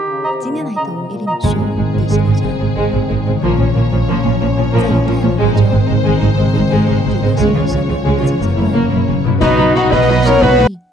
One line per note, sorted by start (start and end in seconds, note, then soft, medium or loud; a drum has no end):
0.00 1.09 D#3 soft
0.00 1.14 G3 soft
0.00 0.89 G4 medium
0.08 0.25 C#3 medium
0.24 0.42 C3 soft
0.24 0.30 D#5 soft
0.24 0.32 A#5 soft
0.43 0.60 A#2 soft
0.60 0.67 D#3 soft
0.76 0.93 C#3 soft
0.76 0.82 D#5 soft
0.76 0.84 A#5 soft
0.94 1.10 C3 soft
1.09 1.26 A#2 soft
1.27 1.44 A#2 soft
1.27 1.33 D#5 soft
1.27 1.35 A#5 soft
1.43 1.51 G#1 soft
1.43 1.50 G#2 soft
1.43 1.90 G#2 soft
1.43 3.44 G#2 soft
1.43 3.39 D#3 soft
1.43 1.59 G#3 soft
1.43 1.60 G#3 soft
1.43 3.39 C4 soft
1.43 3.39 G#4 soft
1.60 1.68 G#1 soft
1.60 1.67 G#2 soft
1.60 2.26 G#3 soft
1.60 1.67 G#3 soft
1.60 1.67 C4 soft
1.76 1.84 G#1 soft
1.76 1.83 G#2 soft
1.76 2.10 D#3 soft
1.76 1.84 G#3 soft
1.93 2.02 G#1 soft
1.93 2.00 G#2 soft
1.93 2.22 C#3 soft
1.93 2.01 G#3 soft
1.93 2.00 C4 soft
2.09 2.17 G#1 medium
2.09 2.17 G#2 soft
2.09 2.43 D#3 soft
2.09 2.25 G#3 soft
2.26 2.33 G#1 soft
2.26 2.34 G#2 soft
2.26 2.33 G#3 soft
2.26 2.60 G#3 soft
2.26 2.33 C4 soft
2.43 2.50 G#1 soft
2.43 2.50 G#2 soft
2.43 2.76 D#3 soft
2.43 2.50 G#3 soft
2.59 2.67 G#1 soft
2.59 2.67 G#2 soft
2.59 2.67 G#3 soft
2.59 3.25 G#3 soft
2.59 2.66 C4 soft
2.75 2.83 G#1 soft
2.75 2.83 G#2 soft
2.75 3.09 D#3 soft
2.75 2.91 G#3 medium
2.75 2.92 G#3 medium
2.92 2.99 G#1 soft
2.92 3.00 G#2 soft
2.92 3.21 C#3 soft
2.92 3.00 G#3 soft
2.92 2.99 C4 soft
3.09 3.16 G#1 soft
3.09 3.16 G#2 soft
3.09 3.44 D#3 soft
3.09 3.16 G#3 soft
3.26 3.33 G#1 soft
3.26 3.33 G#2 soft
3.26 3.33 G#3 soft
3.26 3.44 G#3 soft
3.26 3.33 C4 soft
3.41 3.49 A#1 medium
3.41 5.41 A#2 soft
3.41 3.49 A#2 medium
3.41 3.58 F3 medium
3.41 5.36 F3 medium
3.41 3.58 A#3 medium
3.41 5.40 C#4 medium
3.41 5.35 C#5 medium
3.59 3.66 A#1 soft
3.59 3.66 A#2 soft
3.59 4.23 F3 soft
3.59 3.66 F3 soft
3.59 3.66 C#4 soft
3.75 3.82 A#1 soft
3.75 3.82 A#2 soft
3.75 3.82 F3 soft
3.75 4.07 A#3 soft
3.75 3.82 A#3 soft
3.91 3.99 A#1 soft
3.91 3.98 A#2 soft
3.91 3.99 F3 medium
3.91 4.20 G#3 soft
3.91 3.98 C#4 soft
4.08 4.16 A#1 medium
4.08 4.15 A#2 medium
4.08 4.24 F3 soft
4.08 4.40 A#3 soft
4.08 4.24 A#3 medium
4.24 4.32 A#1 soft
4.24 4.31 A#2 medium
4.24 4.57 F3 soft
4.24 4.31 F3 soft
4.24 4.31 C#4 soft
4.41 4.48 A#1 soft
4.41 4.48 A#2 soft
4.41 4.48 F3 soft
4.41 4.73 A#3 soft
4.41 4.47 A#3 soft
4.57 4.65 A#1 soft
4.57 4.64 A#2 soft
4.57 4.63 F3 medium
4.57 5.23 F3 soft
4.57 4.65 C#4 soft
4.73 4.81 A#1 medium
4.73 4.80 A#2 medium
4.73 4.89 F3 medium
4.73 4.89 A#3 medium
4.73 5.06 A#3 soft
4.89 4.98 A#1 soft
4.89 4.97 A#2 soft
4.89 4.97 F3 soft
4.89 5.18 G#3 soft
4.89 4.96 C#4 soft
5.05 5.14 A#1 medium
5.05 5.14 A#2 soft
5.05 5.13 F3 medium
5.05 5.12 A#3 medium
5.05 5.42 A#3 soft
5.22 5.31 A#1 soft
5.22 5.29 A#2 soft
5.22 5.29 F3 soft
5.22 5.42 F3 soft
5.22 5.29 C#4 soft
5.39 5.47 G#1 medium
5.39 5.46 G#2 medium
5.39 7.40 G#2 medium
5.39 7.34 D#3 medium
5.39 5.55 G#3 medium
5.39 7.38 C4 medium
5.39 7.35 C5 medium
5.55 5.63 G#1 medium
5.55 5.62 G#2 soft
5.55 6.20 G#3 soft
5.55 5.63 G#3 soft
5.55 5.62 D#4 soft
5.71 5.80 G#1 soft
5.71 5.79 G#2 soft
5.71 6.04 D#3 soft
5.71 5.79 G#3 soft
5.71 5.78 C4 medium
5.87 5.96 G#1 soft
5.87 5.96 G#2 soft
5.87 6.18 C#3 soft
5.87 5.96 G#3 soft
5.87 5.94 D#4 soft
6.04 6.13 G#1 medium
6.04 6.12 G#2 medium
6.04 6.37 D#3 soft
6.04 6.20 G#3 medium
6.04 6.21 G#3 medium
6.19 6.29 G#1 soft
6.19 6.29 G#2 soft
6.19 6.54 G#3 soft
6.19 6.29 G#3 soft
6.19 6.27 D#4 soft
6.37 6.45 G#1 soft
6.37 6.45 G#2 soft
6.37 6.70 D#3 soft
6.37 6.46 G#3 soft
6.37 6.44 C4 soft
6.55 6.62 G#1 soft
6.55 6.62 G#2 soft
6.55 7.21 G#3 soft
6.55 6.63 G#3 soft
6.55 6.62 D#4 soft
6.71 6.78 G#1 medium
6.71 6.78 G#2 medium
6.71 7.05 D#3 soft
6.71 6.87 G#3 medium
6.71 6.88 G#3 medium
6.87 6.95 G#1 soft
6.87 6.95 G#2 soft
6.87 7.17 C#3 soft
6.87 6.96 G#3 medium
6.87 6.94 D#4 soft
7.04 7.12 G#1 soft
7.04 7.11 G#2 soft
7.04 7.40 D#3 soft
7.04 7.13 G#3 soft
7.04 7.11 C4 soft
7.21 7.28 G#1 soft
7.21 7.28 G#2 soft
7.21 7.55 G#3 soft
7.21 7.29 G#3 soft
7.21 7.28 D#4 soft
7.37 7.45 C#2 medium
7.37 7.45 C#3 medium
7.37 8.42 C#3 medium
7.37 8.38 F3 medium
7.37 7.53 G#3 soft
7.37 7.55 G#3 medium
7.37 8.40 C#4 medium
7.37 9.22 C#5 medium
7.54 7.62 C#2 soft
7.54 7.61 C#3 soft
7.54 7.63 G#3 soft
7.54 8.22 G#3 soft
7.54 7.62 F4 soft
7.70 7.79 C#2 soft
7.70 7.79 C#3 soft
7.70 7.79 G#3 soft
7.70 7.77 C#4 soft
7.70 8.05 C#4 soft
7.88 7.96 C#2 soft
7.88 7.96 C#3 soft
7.88 7.96 G#3 soft
7.88 8.18 C4 soft
7.88 7.95 F4 soft
8.04 8.13 C#2 medium
8.04 8.12 C#3 soft
8.04 8.21 G#3 soft
8.04 8.22 G#3 medium
8.04 9.44 C#4 soft
8.21 8.29 C#2 soft
8.21 8.30 C#3 soft
8.21 8.41 G#3 soft
8.21 8.31 G#3 soft
8.21 8.28 F4 soft
8.38 8.47 F#1 soft
8.38 8.47 F#2 soft
8.38 9.44 F#2 soft
8.38 9.26 E3 soft
8.38 9.24 A#3 soft
8.38 8.48 A#3 soft
8.38 8.46 C#4 soft
8.56 8.63 F#1 soft
8.56 8.64 F#2 soft
8.56 9.24 A#3 soft
8.56 8.64 A#3 soft
8.56 8.63 E4 soft
8.73 8.80 F#1 soft
8.73 8.81 F#2 soft
8.73 9.07 C#3 soft
8.73 8.89 A#3 medium
8.73 8.90 A#3 medium
8.91 8.98 F#1 soft
8.91 8.98 F#2 soft
8.91 9.20 B2 soft
8.91 8.98 A#3 soft
8.91 8.99 E4 soft
9.08 9.15 F#1 soft
9.08 9.15 F#2 soft
9.08 9.43 C#3 soft
9.08 9.15 A#3 soft
9.08 9.15 C#4 soft
9.24 9.31 F#1 soft
9.24 9.32 F#2 soft
9.24 10.67 B2 medium
9.24 9.43 A#3 soft
9.24 9.32 A#3 soft
9.24 9.33 E4 soft
9.29 10.67 B3 soft
9.33 10.67 F#4 medium
9.38 9.86 B1 medium
9.38 9.48 F#3 medium
9.38 9.73 B3 medium
9.38 9.73 D#4 loud
9.38 9.48 D#4 medium
9.38 10.67 B4 medium
9.38 9.49 B5 medium
9.38 concert bass drum medium
9.38 snare medium
9.38 crash medium
9.42 9.86 B2 medium
9.42 9.73 B3 medium
9.42 9.73 D#4 medium
9.42 9.93 F#4 medium
9.58 9.65 F#3 medium
9.58 9.65 D#4 medium
9.58 9.66 B5 medium
9.75 9.82 F#3 medium
9.75 9.92 D#4 medium
9.75 9.82 D#4 medium
9.75 9.94 D#4 medium
9.75 9.83 F#4 medium
9.75 9.92 F#4 medium
9.75 9.82 B5 medium
9.75 snare soft
9.91 10.36 B1 medium
9.91 10.36 B2 medium
9.91 9.98 F#3 medium
9.91 10.67 B3 medium
9.91 9.98 D#4 medium
9.91 10.26 B4 medium
9.91 10.24 B4 medium
9.91 10.25 D#5 medium
9.91 10.26 D#5 loud
9.91 9.99 B5 medium
9.91 concert bass drum medium
9.91 snare medium
10.08 10.15 F#3 medium
10.08 10.15 D#4 medium
10.08 10.16 B5 medium
10.24 10.32 F#3 medium
10.24 10.32 D#4 medium
10.24 10.44 A#4 medium
10.24 10.43 A#4 medium
10.24 10.42 C#5 loud
10.24 10.42 C#5 medium
10.24 10.32 B5 medium
10.41 10.67 B1 medium
10.41 10.67 B2 medium
10.41 10.48 F#3 medium
10.41 10.48 D#4 medium
10.41 10.67 F#4 medium
10.41 10.67 B4 medium
10.41 10.67 B4 loud
10.41 10.49 B5 medium
10.41 concert bass drum medium
10.41 snare medium
10.57 10.65 F#3 medium
10.57 10.65 D#4 medium
10.57 10.64 B5 medium
10.57 snare medium